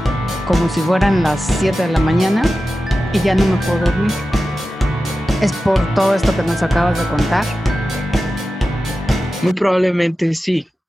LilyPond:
<<
  \new Staff \with { instrumentName = "Glockenspiel" } { \time 4/4 \key g \lydian \tempo 4 = 126 d'''4 b''2 r4 | e'''4 g'''4 a'''4. g'''8 | fis'''4 d'''2 r8 fis'''8 | e'''4. g'''8 fis'''8 e'''4. |
g'''4 a'''4 r2 | }
  \new Staff \with { instrumentName = "Clean electric guitar" } { \time 4/4 \key g \lydian <g b d' a'>8 <b d' a'>8 <g b d' a'>4 <g b d' a'>8 <b d' a'>8 <g b d' a'>8 <b d' a'>8 | <e, b, e g e' g'>8 <e g e' g'>8 <e e' g'>4 <e, b, e g e' g'>8 <e g e' g'>8 <e g e' g'>8 <e g e' g'>8 | <d a e' fis'>8 <a e' fis'>8 <d a e' fis'>4 <d a e' fis'>8 <a e' fis'>8 <d a e' fis'>8 <a e' fis'>8 | <a, e b cis' a'>8 <b cis' a'>8 <e b cis' a'>4 <a, e b cis' a'>8 <b cis' a'>8 <e b cis' a'>8 <b cis' a'>8 |
<g b d' a'>8 <b d' a'>8 <g b d' a'>4 <g b d' a'>8 <b d' a'>8 <g b d' a'>8 <b d' a'>8 | }
  \new Staff \with { instrumentName = "Overdriven electric guitar" } { \time 4/4 \key g \lydian <g, d g b d'>8 <g b d'>8 <d g b d'>4 <g, d g b d'>8 <g b d'>8 <d g b d'>8 <g b d'>8 | <e g b e'>8 <g b e'>8 <e g b e'>4 <e g b e'>8 <g b e'>8 <e g b e'>8 <g b e'>8 | <d a d' fis'>8 <a d' fis'>8 <d a d' fis'>4 <d a d' fis'>8 <a d' fis'>8 <d a d' fis'>8 <a d' fis'>8 | <a, e a cis' e'>8 <a cis' e'>8 <e a cis' e'>4 <a, e a cis' e'>8 <a cis' e'>8 <e a cis' e'>8 <a cis' e'>8 |
<g, d g b d'>8 <g b d'>8 <d g b d'>4 <g, d g b d'>8 <g b d'>8 <d g b d'>8 <g b d'>8 | }
  \new Staff \with { instrumentName = "Picked electric bass" } { \clef bass \time 4/4 \key g \lydian g,,4 g,,8 r8 g,,4 fis,,8 r8 | e,,8 r8 e,,4 e,,4 e,,4 | d,4 d,8 r8 d,4 cis,8 r8 | a,,8 r8 a,,4 a,,4 a,,4 |
g,,4 g,,8 r8 g,,4 e,,8 r8 | }
  \new DrumStaff \with { instrumentName = "Drums" } \drummode { \time 4/4 bd8 hh8 <bd sn>8 hh8 bd8 hh8 <bd sn>8 hh8 | bd8 hh8 <bd sn>8 hh8 bd8 hh8 <bd sn>8 hh8 | bd8 hh8 <bd sn>8 hh8 bd8 hh8 <bd sn>8 hh8 | bd8 hh8 <bd sn>8 hh8 bd8 hh8 <bd sn>8 hh8 |
bd8 hh8 <bd sn>8 hh8 bd8 hh8 <bd sn>8 hh16 sn16 | }
>>